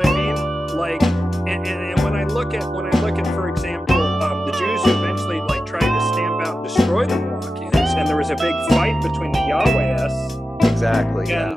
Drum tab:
HH |xxxxxxxxxxxx|xxxxxxxxxxxx|xxxxxxxxxxxx|
SD |---o-----o--|---o-----o--|---o-----o--|
BD |o-----o----o|o----oo-----|o----oo-----|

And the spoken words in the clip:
I mean? Like, and, and, and, when I look at when I look at, for example, um, the Jews who eventually like tried to stamp out and destroy the Molochians, and there was a big fight between the Yahwehists exactly and